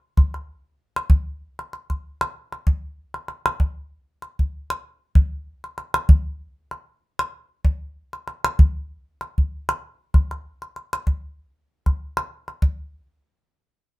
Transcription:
0.17 calabash thump, calabash click
0.34 calabash click
0.96 calabash click
1.10 calabash thump
1.59 calabash click
1.73 calabash click
1.90 calabash thump, calabash click
2.21 calabash click
2.52 calabash click
2.67 calabash thump
3.14 calabash click
3.28 calabash click
3.46 calabash click
3.60 calabash thump
4.22 calabash click
4.39 calabash thump
4.70 calabash click
5.15 calabash thump
5.64 calabash click
5.78 calabash click
5.94 calabash click
6.09 calabash thump
6.71 calabash click
7.19 calabash click
7.65 calabash thump
8.13 calabash click
8.28 calabash click
8.45 calabash click
8.59 calabash thump
9.21 calabash click
9.38 calabash thump
9.69 calabash click
10.14 calabash thump, calabash click
10.31 calabash click
10.62 calabash click
10.76 calabash click
10.93 calabash click
11.07 calabash thump
11.86 calabash thump, calabash click
12.17 calabash click
12.48 calabash click
12.62 calabash thump

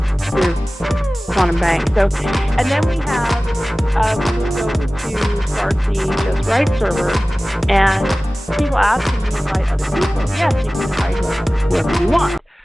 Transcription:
Already playing: G1
0.08 closed hi-hat
0.19 G2, open hi-hat
0.32 G1 G3 A#3 D4 G4 C5, closed hi-hat
0.43 kick, clap, closed hi-hat
0.56 G3 A#3 D4 G4, closed hi-hat
0.67 open hi-hat
0.80 A1 D5, closed hi-hat
0.91 kick, closed hi-hat
1.04 closed hi-hat
1.15 open hi-hat
1.28 A#1
1.39 kick, clap, closed hi-hat
1.52 closed hi-hat
1.63 G1, open hi-hat
1.76 closed hi-hat
1.87 G1, kick, closed hi-hat
2.00 closed hi-hat
2.11 G1, open hi-hat
2.24 G3 A#3 D4 G4, closed hi-hat
2.35 G1 G4, kick, clap, closed hi-hat
2.48 G3 A#3 D4 G4, closed hi-hat
2.59 G2, open hi-hat
2.72 C5, closed hi-hat
2.83 G3 A#3 D4 G4 C5, kick, closed hi-hat
2.96 G1, closed hi-hat
3.07 G3 A#3 D4 G4, open hi-hat
3.31 A#1, kick, clap, closed hi-hat
3.44 A#4, closed hi-hat
3.55 A1 A#4, open hi-hat
3.79 G1 A#4, kick, closed hi-hat
3.92 A#4, closed hi-hat
4.03 G2, open hi-hat
4.16 G1 G3 A#3 D4 F4 G4
4.27 kick, clap, closed hi-hat
4.40 G1 G3 A#3 D4 G4, closed hi-hat
4.51 open hi-hat
4.64 G1, closed hi-hat
4.75 kick, closed hi-hat
4.88 G1, closed hi-hat
4.99 open hi-hat
5.12 A#1
5.23 kick, clap, closed hi-hat
5.36 closed hi-hat
5.47 G1, open hi-hat
5.71 G1, kick, closed hi-hat
5.84 closed hi-hat
5.95 G1, open hi-hat
6.08 G3 A#3 D4 G4, closed hi-hat
6.19 G1 G4, kick, clap, closed hi-hat
6.32 G3 A#3 D4 G4, closed hi-hat
6.43 G2, open hi-hat
6.56 C5, closed hi-hat
6.67 G3 A#3 D4 G4 C5, kick, closed hi-hat
6.80 G1, closed hi-hat
6.91 G3 A#3 D4 G4 A#4, open hi-hat
7.04 A#4
7.15 A#1, kick, clap, closed hi-hat
7.28 closed hi-hat
7.39 A1, open hi-hat
7.52 closed hi-hat
7.63 G1, kick, closed hi-hat
7.76 closed hi-hat
7.87 G2, open hi-hat
8.00 G1 G3 A#3 D4 G4 C5, closed hi-hat
8.11 kick, clap, closed hi-hat
8.24 G3 A#3 D4 G4, closed hi-hat
8.35 open hi-hat
8.48 A1 D5, closed hi-hat
8.59 kick, closed hi-hat
8.72 closed hi-hat
8.83 open hi-hat
8.96 A#1
9.07 kick, clap, closed hi-hat
9.20 closed hi-hat
9.31 G1, open hi-hat
9.44 closed hi-hat
9.55 G1, kick, closed hi-hat
9.68 closed hi-hat
9.79 G1, open hi-hat
9.92 G3 A#3 D4 G4, closed hi-hat
10.03 G1 G4, kick, clap, closed hi-hat
10.16 G3 A#3 D4 G4, closed hi-hat
10.27 G2, open hi-hat
10.40 C5, closed hi-hat
10.51 G3 A#3 D4 G4 C5, kick, closed hi-hat
10.64 G1, closed hi-hat
10.75 G3 A#3 D4 G4, open hi-hat
10.99 A#1, kick, clap, closed hi-hat
11.12 A#4, closed hi-hat
11.23 A1 A#4, open hi-hat
11.36 closed hi-hat
11.47 G1 A#4, kick, closed hi-hat
11.60 A#4, closed hi-hat
11.71 G2, open hi-hat
11.84 G1 G3 A#3 D4 F4 G4
11.95 kick, clap, closed hi-hat
12.08 G2 G3 A#3 D4 G4, closed hi-hat
12.19 G1, open hi-hat
12.32 closed hi-hat

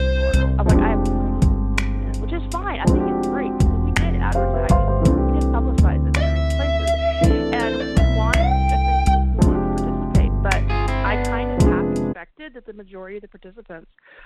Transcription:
Already playing: C2 E3 A3 C4 D4 G4 C5
0.33 C2, closed hi-hat
0.66 F1 F3 G3, kick, closed hi-hat
0.71 G#3 C4 D4
0.75 G4
1.05 closed hi-hat
1.42 G1, kick, closed hi-hat
1.78 finger snap, closed hi-hat
2.14 closed hi-hat
2.52 closed hi-hat
2.84 F1 F3 G#3, kick, closed hi-hat
2.89 C4 D4
2.94 F#4
3.00 G4
3.23 closed hi-hat
3.60 E1, kick, closed hi-hat
3.96 F1, finger snap, closed hi-hat
4.32 G4 C5 F5, closed hi-hat
4.53 B4 E5
4.69 G1 C5 F5 C6, kick, closed hi-hat
4.88 G4 C5
5.01 E3 A3, closed hi-hat
5.05 C2 C4 D4, kick
5.10 F4
5.17 G4
5.41 closed hi-hat
5.78 D2, kick, closed hi-hat
6.14 E5, finger snap, closed hi-hat
6.50 closed hi-hat
6.87 closed hi-hat
7.21 C2 E3 A3, kick, closed hi-hat
7.25 C4 D4 D5
7.30 A4
7.60 C5, closed hi-hat
7.80 D5
7.97 B1 E5, kick, closed hi-hat
8.33 C2 G5, finger snap, closed hi-hat
8.69 closed hi-hat
9.06 C2, closed hi-hat
9.38 F1 F3 G#3, kick, closed hi-hat
9.43 C3 D4
9.48 F#4
9.54 G4
9.78 closed hi-hat
10.15 G1, kick, closed hi-hat
10.51 finger snap, closed hi-hat
10.70 F4 G#4
10.88 C4 E4, closed hi-hat
11.06 B3 D4
11.25 closed hi-hat
11.57 F1 F3 G#3, kick, closed hi-hat
11.62 C3 D4
11.66 G#4
11.96 closed hi-hat

